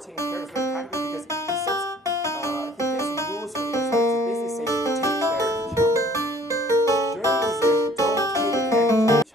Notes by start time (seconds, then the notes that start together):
0.18 D4
0.56 C4
0.93 D4
1.30 D#4
1.49 F4
1.68 G4
2.06 F4
2.25 D#4
2.43 D4
2.80 C4
2.99 D4
3.18 D#4
3.55 D4
3.74 C4
3.92 A#3
4.67 D4 A4
4.86 C4
5.03 D4 G4
5.22 E4
5.40 A4
5.77 A#4
5.96 C5
6.15 D4 D5
6.50 C5
6.70 A#4
6.88 C#4 A4
7.24 E4 G4
7.42 A4
7.62 D4 A#4
7.99 C#4 A4
8.17 G4
8.35 D4 F4
8.53 C4
8.72 A#3
8.89 A3
9.08 D3 A#3 G4